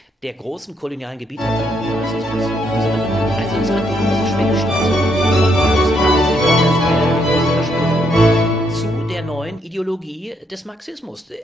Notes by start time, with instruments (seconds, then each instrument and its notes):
1.38 double bass section A1, cello section A2, viola section C#4 E4, violin section C#5 A5
1.48 viola section A3 C#4, violin section A4 E5
1.59 viola section C#4 E4, violin section C#5 G#5
1.69 viola section A3 C#4, violin section A4 E5
1.81 double bass section A1, cello section A2, viola section C#4 E4, violin section C#5 A5
1.91 viola section A3 C#4, violin section A4 E5
2.02 viola section C#4 E4, violin section C#5 B5
2.13 viola section A3 C#4, violin section A4 E5
2.23 double bass section A1, cello section A2, viola section C#4 E4, violin section C#5 A5
2.34 viola section A3 C#4, violin section A4 E5
2.45 viola section C#4 E4, violin section C#5 G#5
2.55 viola section A3 C#4, violin section A4 E5
2.64 double bass section A1, cello section A2, viola section C#4 E4, violin section C#5 F#5
2.76 viola section A3 C#4, violin section A4 E5
2.86 viola section C#4 E4, violin section C#5 E5
2.97 viola section A3 C#4, violin section A4 E5
3.06 double bass section G1, cello section G2, viola section G3 E4, violin section G4 C#5 A5
3.17 viola section A3 C#4, violin section A4 E5
3.28 viola section G3 E4, violin section G4 C#5 G5
3.38 viola section A3 C#4, violin section A4 E5
3.47 double bass section G1, cello section G2, viola section G3 E4, violin section G4 C#5 F#5
3.58 viola section A3 C#4, violin section A4 E5
3.68 viola section G3 E4, violin section G4 C#5 E5
3.78 viola section A3 C#4, violin section A4 E5
3.88 double bass section G1, cello section G2, viola section G3 E4, violin section G4 C#5 G5
3.99 viola section A3 C#4, violin section A4 E5
4.09 viola section G3 E4, violin section G4 C#5
4.20 viola section A3 C#4, violin section A4 E5
4.29 double bass section G1, cello section G2, viola section G3 E4, violin section G4 C#5
4.40 viola section A3 C#4, violin section A4 E5
4.51 viola section G3 E4, violin section G4 C#5
4.61 viola section A3 C#4, violin section A4 E5
4.70 double bass section F#1, cello section F#2, viola section F#3 F#4, violin section F#4 D5 D6
4.81 viola section A3 D4, violin section A4 F#5
4.91 viola section F#3 F#4, violin section F#4 D5 C#6
5.02 viola section A3 D4, violin section A4 F#5
5.12 double bass section F#1, cello section F#2, viola section F#3 F#4, violin section F#4 D5 D6
5.24 viola section A3 D4, violin section A4 F#5
5.33 viola section F#3 F#4, violin section F#4 D5 E6
5.44 viola section A3 D4, violin section A4 F#5
5.53 double bass section D2, cello section D2, viola section F#3 F#4, violin section F#4 D5 D6
5.65 viola section A3 D4, violin section A4 F#5
5.75 viola section F#3 F#4, violin section F#4 D5 C#6
5.87 viola section A3 D4, violin section A4 F#5
5.96 cello section D2, double bass section D2, viola section F#3 F#4, violin section F#4 D5 B5
6.07 viola section A3 D4, violin section A4 F#5
6.17 viola section F#3 F#4, violin section F#4 D5 A5
6.28 viola section A3 D4, violin section A4 F#5
6.37 double bass section E1, cello section E2, viola section D3 E4, violin section B4 D5 C#6
6.48 viola section E3 D4, violin section A4 E5
6.58 viola section D3 E4, violin section B4 D5 B5
6.69 viola section E3 D4, violin section A4 E5
6.80 double bass section E1, cello section E2, viola section D3 E4, violin section B4 D5 G#5
6.90 viola section E3 D4, violin section A4 E5
7.01 viola section D3 E4, violin section B4 D5 A5
7.12 viola section E3 D4, violin section A4 E5
7.23 double bass section E1, cello section E2, viola section D3 E4, violin section B4 D5 B5
7.35 viola section E3 D4, violin section G#4 E5
7.45 viola section D3 E4, violin section B4 D5 C#6
7.57 viola section E3 D4, violin section G#4 E5
7.67 double bass section E1, cello section E2, viola section D3 E4, violin section B4 D5 B5
7.78 viola section E3 D4, violin section G#4 E5
7.90 viola section D3 E4, violin section B4 D5
8.01 viola section E3 D4, violin section G#4 E5
8.12 double bass section A1, cello section A2, viola section E3 E4, violin section A4 E5 C#6